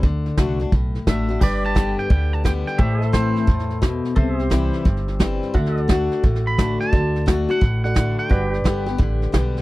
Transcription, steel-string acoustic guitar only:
0.03 0.36 D3 medium
0.37 0.59 D3 medium
0.37 0.59 A3 medium
0.37 0.59 D4 medium
0.37 0.58 F#4 medium
0.60 0.72 D4 soft
0.60 0.71 F#4 soft
0.72 1.39 A2 medium
1.07 1.28 D3 soft
1.07 1.28 A3 medium
1.07 1.29 D4 medium
1.07 1.27 F#4 medium
1.29 1.41 D4 soft
1.29 1.40 F#4 medium
1.41 2.07 G2 medium
1.75 2.08 D3 medium
1.75 2.09 G3 medium
1.75 2.09 B3 medium
1.75 2.09 G4 medium
2.10 2.43 D3 medium
2.44 2.77 D3 soft
2.44 2.78 G3 medium
2.44 2.78 B3 medium
2.44 2.78 G4 medium
2.79 3.45 A2 medium
3.12 3.46 E3 medium
3.12 3.46 A3 medium
3.12 3.47 C4 medium
3.12 3.47 E4 medium
3.47 3.81 A2 medium
3.82 4.15 B2 medium
4.16 4.83 C3 medium
4.50 4.84 E3 medium
4.50 4.84 G3 medium
4.50 4.84 C4 medium
4.50 4.85 E4 medium
4.85 5.52 G2 medium
5.19 5.53 E3 medium
5.19 5.53 G3 medium
5.19 5.53 C4 medium
5.19 5.54 E4 medium
5.54 5.87 D3 medium
5.88 6.22 D3 medium
5.88 6.22 A3 medium
5.88 6.22 D4 medium
5.88 6.23 F#4 medium
6.24 6.90 A2 medium
6.58 6.91 D3 soft
6.58 6.91 A3 soft
6.58 6.92 D4 medium
6.58 6.92 F#4 medium
6.93 7.25 D3 medium
7.26 7.48 D3 medium
7.26 7.48 A3 medium
7.26 7.48 D4 medium
7.26 7.47 F#4 medium
7.49 7.61 D4 soft
7.49 7.61 F#4 medium
7.61 8.28 A2 medium
7.94 8.28 D3 medium
7.94 8.29 A3 medium
7.94 8.29 D4 medium
7.94 8.29 F#4 medium
8.29 8.96 G2 medium
8.64 8.86 D3 medium
8.64 8.86 G3 medium
8.64 8.86 B3 medium
8.64 8.85 G4 medium
8.86 8.99 B3 soft
8.86 8.98 G4 medium
8.98 9.31 D3 medium
9.32 9.61 D3 medium
9.32 9.61 G3 medium
9.32 9.61 B3 soft
9.32 9.61 G4 medium

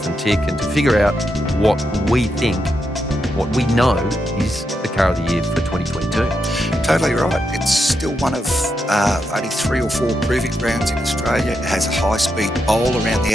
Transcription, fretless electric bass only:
0.32 0.55 D2 loud
0.62 1.00 D2 medium
1.06 1.28 A1 medium
1.34 1.45 D2 medium
1.49 1.88 D2 loud
1.94 2.95 D2 medium
2.95 3.06 C2 medium
3.10 3.20 D2 medium
3.24 3.82 D2 medium
3.82 4.35 A1 medium
4.98 5.21 A1 medium
5.28 5.66 A1 medium
5.73 5.94 E1 medium
6.02 6.12 A1 loud
6.15 6.54 A1 loud
6.60 7.60 A1 loud
7.60 7.72 C2 loud
8.19 8.31 E1 loud
9.65 9.87 D2 loud
9.94 10.32 D2 medium
10.39 10.60 A1 medium
10.68 10.78 D2 medium
10.81 11.20 D2 loud
11.26 12.26 D2 medium
12.26 12.55 F2 medium
12.55 12.78 C2 medium
12.85 13.29 A1 medium

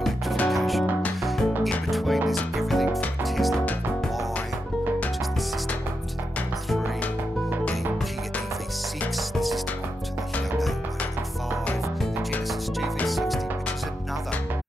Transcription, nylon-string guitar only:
0.06 muted nylon-string guitar stroke medium
0.25 0.29 F#3 soft
0.25 0.29 B3 soft
0.25 0.29 D4 medium
0.25 0.29 F#4 soft
0.30 0.33 F#3 medium
0.30 0.34 B3 medium
0.30 0.34 D4 medium
0.30 0.34 F#4 medium
0.34 0.38 F#3 medium
0.34 0.38 B3 medium
0.34 0.38 D4 medium
0.34 0.39 F#4 medium
0.39 0.71 B2 medium
0.39 0.71 F#3 medium
0.39 0.72 B3 medium
0.39 0.72 D4 medium
0.39 0.72 F#4 medium
0.72 0.88 B2 medium
0.72 0.88 F#3 medium
0.72 0.89 B3 medium
0.72 0.88 D4 medium
0.72 0.87 F#4 medium
0.88 1.04 B3 soft
0.88 1.04 D4 soft
0.88 1.04 F#4 soft
1.05 muted nylon-string guitar stroke medium
1.22 1.39 B3 soft
1.22 1.38 D4 soft
1.22 1.38 F#4 medium
1.39 1.55 C#3 medium
1.39 1.55 E3 medium
1.39 1.55 A3 medium
1.39 1.55 C#4 medium
1.39 1.54 A4 medium
1.56 1.72 A3 soft
1.56 1.72 C#4 medium
1.56 1.71 A4 soft
1.73 muted nylon-string guitar stroke medium
1.88 2.05 A3 soft
1.88 2.04 C#4 soft
1.88 2.04 A4 medium
2.06 2.21 C#3 medium
2.06 2.21 E3 medium
2.06 2.22 A3 medium
2.06 2.22 C#4 medium
2.06 2.21 A4 medium
2.22 2.38 A3 soft
2.22 2.38 C#4 soft
2.22 2.38 A4 medium
2.39 muted nylon-string guitar stroke medium
2.54 2.71 A3 soft
2.54 2.71 C#4 soft
2.54 2.70 A4 soft
2.71 2.87 C#3 medium
2.71 2.87 F#3 medium
2.71 2.88 A#3 medium
2.71 2.88 C#4 medium
2.71 2.87 F#4 medium
2.88 3.04 A#3 soft
2.88 3.04 C#4 soft
2.88 3.04 F#4 medium
3.04 muted nylon-string guitar stroke medium
3.21 3.37 A#3 soft
3.21 3.37 C#4 soft
3.21 3.37 F#4 soft
3.37 3.53 C#3 medium
3.37 3.54 F#3 medium
3.37 3.54 A#3 medium
3.37 3.53 C#4 medium
3.37 3.53 F#4 medium
3.54 3.69 A#3 soft
3.54 3.69 C#4 soft
3.54 3.70 F#4 medium
3.70 muted nylon-string guitar stroke medium
3.87 4.04 A#3 soft
3.87 4.04 C#4 soft
3.87 4.03 F#4 soft
4.03 5.36 F#2 medium
4.03 4.65 F#4 medium
4.20 5.34 C#4 soft
4.66 4.70 B4 medium
4.72 4.86 A#4 medium
4.87 5.03 A#4 medium
5.05 5.20 F#4 medium
5.21 5.37 F#4 medium
5.37 8.02 E3 medium
5.37 6.36 G4 medium
5.54 6.68 E4 soft
6.37 6.68 G4 soft
6.69 7.67 A2 medium
6.69 7.36 A4 medium
6.87 8.01 B3 soft
6.87 8.01 E4 soft
7.36 7.50 B4 medium
7.51 7.59 B4 medium
7.60 7.68 A4 medium
7.68 7.85 A2 medium
7.68 7.85 G#4 medium
7.85 8.02 G#2 soft
7.85 8.02 A4 medium
8.01 9.01 G3 medium
8.01 8.68 G4 medium
8.35 8.59 B4 medium
8.60 8.69 C#5 medium
8.69 9.34 B4 medium
9.01 9.18 A#3 medium
9.18 9.35 G3 soft
9.34 10.67 F#2 medium
9.34 10.01 A#4 medium
9.52 10.66 C#4 soft
9.52 10.66 F#4 soft
10.02 10.16 C#5 medium
10.18 10.35 C#5 medium
10.34 10.50 C#3 medium
10.34 10.51 A#4 medium
10.51 10.67 D3 medium
10.51 10.69 A#4 medium
10.67 11.67 E3 medium
10.67 11.35 G4 medium
10.86 11.99 E4 soft
11.35 11.50 B4 medium
11.51 11.68 B4 medium
11.68 11.84 F#3 medium
11.68 11.83 G4 medium
11.84 12.01 G3 medium
11.84 12.01 G4 medium
12.01 13.31 A2 medium
12.01 12.67 A4 medium
12.18 13.34 A3 soft
12.18 13.32 E4 soft
12.68 12.76 C#5 medium
12.76 13.01 B4 medium
13.02 13.17 A4 medium
13.17 14.33 F#4 medium
13.33 14.62 F#2 medium
13.33 13.50 C#4 soft
13.52 14.62 C#4 soft
14.33 14.62 A#4 soft
14.50 14.62 F#4 soft

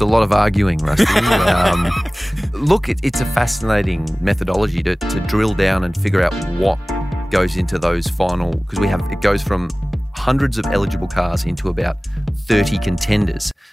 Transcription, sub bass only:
0.32 0.52 G1 medium
0.79 0.99 G1 medium
1.26 1.46 G1 loud
1.62 1.71 G1 medium
1.73 1.93 G1 medium
2.20 2.39 G1 medium
2.67 2.86 G1 medium
3.14 3.33 G1 loud
3.49 3.59 G1 medium
3.60 3.80 G1 medium
4.07 4.27 G1 medium
4.54 4.74 G1 medium
5.01 5.21 G1 loud
5.37 5.46 G1 medium
5.48 5.68 G1 medium
5.95 6.14 G2 medium
6.42 6.61 F1 medium
6.89 7.08 G1 medium
7.24 7.34 G1 medium
7.35 7.55 G1 medium
7.82 8.02 G1 medium
8.29 8.49 G1 medium
8.76 8.96 G1 loud
9.12 9.21 G1 medium
9.23 9.43 G1 medium
9.70 9.89 G1 medium
10.17 10.36 G1 medium
10.64 10.83 G1 loud
10.99 11.09 G1 medium
11.10 11.30 G1 medium
11.57 11.77 G1 medium
12.04 12.24 G1 medium
12.51 12.71 G1 medium
12.87 12.96 G1 medium
12.98 13.18 G1 medium
13.45 13.51 G1 medium

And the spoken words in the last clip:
a lot of arguing, Rusty. um, look, it, it's a fascinating methodology to to drill down and figure out what goes into those final because we have it goes from hundreds of eligible cars into about 30 contenders.